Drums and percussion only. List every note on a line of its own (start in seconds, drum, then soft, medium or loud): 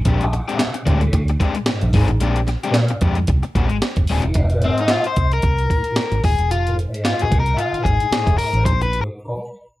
0.05 kick loud
0.05 closed hi-hat medium
0.21 closed hi-hat soft
0.33 closed hi-hat medium
0.49 closed hi-hat medium
0.59 snare loud
0.59 closed hi-hat loud
0.74 closed hi-hat medium
0.87 kick loud
0.87 closed hi-hat medium
1.01 closed hi-hat soft
1.13 kick loud
1.13 closed hi-hat medium
1.28 closed hi-hat soft
1.40 kick medium
1.40 closed hi-hat medium
1.55 closed hi-hat medium
1.66 snare loud
1.66 closed hi-hat medium
1.81 closed hi-hat soft
1.93 kick medium
1.93 open hi-hat medium
2.08 closed hi-hat soft
2.20 closed hi-hat loud
2.36 closed hi-hat medium
2.47 snare soft
2.47 closed hi-hat medium
2.63 closed hi-hat medium
2.74 snare loud
2.74 closed hi-hat loud
2.88 closed hi-hat medium
3.01 kick loud
3.01 closed hi-hat medium
3.15 closed hi-hat medium
3.27 kick loud
3.27 closed hi-hat medium
3.43 closed hi-hat soft
3.55 kick medium
3.55 closed hi-hat medium
3.70 closed hi-hat soft
3.82 snare loud
3.82 closed hi-hat medium
3.96 kick loud
3.96 closed hi-hat soft
4.07 open hi-hat medium
4.22 closed hi-hat soft
4.34 kick loud
4.34 closed hi-hat loud
4.50 closed hi-hat medium
4.62 closed hi-hat medium
4.78 closed hi-hat medium
4.88 snare loud
4.88 closed hi-hat loud
5.04 closed hi-hat medium
5.16 kick medium
5.16 closed hi-hat medium
5.32 closed hi-hat soft
5.42 kick loud
5.42 closed hi-hat medium
5.59 closed hi-hat soft
5.70 kick medium
5.70 closed hi-hat medium
5.84 closed hi-hat medium
5.96 snare loud
5.96 closed hi-hat medium
6.12 closed hi-hat soft
6.24 kick loud
6.24 open hi-hat medium
6.39 closed hi-hat soft
6.51 closed hi-hat loud
6.67 closed hi-hat medium
6.79 closed hi-hat medium
6.94 closed hi-hat medium
7.05 snare loud
7.05 closed hi-hat loud
7.19 closed hi-hat medium
7.32 kick medium
7.32 closed hi-hat medium
7.46 closed hi-hat medium
7.58 closed hi-hat medium
7.74 closed hi-hat soft
7.85 kick medium
7.85 closed hi-hat medium
8.00 closed hi-hat medium
8.12 snare loud
8.12 closed hi-hat medium
8.27 kick medium
8.27 closed hi-hat soft
8.38 open hi-hat medium
8.54 closed hi-hat soft
8.66 kick loud
8.66 closed hi-hat loud
8.81 closed hi-hat medium
8.93 closed hi-hat medium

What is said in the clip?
pabrik-pabrik mulai menjamur dan ini ada sedikit apa ya kayak berita yang dikeluarkan oleh detik.com